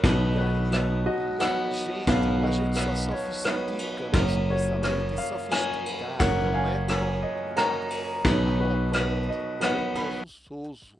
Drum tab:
RD |x-x-xx|x-x-xx|x-x-xx|x-x-xx|
SD |--r-r-|--r-r-|--r-r-|--r-r-|
BD |o-----|o-----|o-----|o-----|

RD |x-x-xx|
SD |--r-r-|
BD |o-----|